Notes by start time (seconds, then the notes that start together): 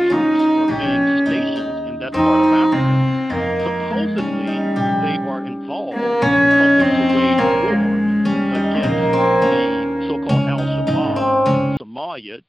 Already playing: D#4 F4 G4
0.10 D#2 C#4 D#4
0.39 D#4
0.68 A#1 C#4 G4
1.26 D#2 D#4
1.56 D#4
2.14 F2 C4 D#4
2.43 D#4
2.72 C2 C4 F4
3.30 F2 A#3 D#4
3.60 D#4
3.90 G#3
4.18 D#2 G3 C#4
4.47 D#4
4.76 A#1 G4
5.93 A#3
6.22 A#1 C#4
6.51 D#4
6.79 F2 C4 D#4
7.09 C4
7.38 A#1 A#3 C#4
7.68 G#3
8.25 D#2 G3 C#4
8.55 D#4
8.78 C4
8.83 A#1 A#3 D#4
9.13 C4
9.42 D#2 C#4
10.29 C#2 C#4
10.58 D#4
10.87 G#1 D#4
11.16 C4
11.46 C#2 C#4